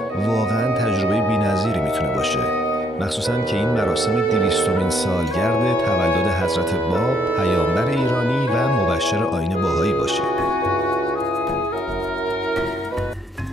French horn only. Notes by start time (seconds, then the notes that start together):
0.09 B3
0.61 C#4
1.11 D#4
2.17 B3
3.75 B3
4.79 B3
5.33 E4
5.88 E4
6.95 D#4
7.96 D#4
8.49 E4
9.01 E4
10.07 E4
11.16 E4
11.73 E4
12.31 E4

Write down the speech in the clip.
واقعا تجربه بینظیری می‌تونه باشه مخصوصا که این مراسم دیویستومین سالگرد تولد حضرت باب پیامبر ایرانی و مبشر آین باهایی باشه.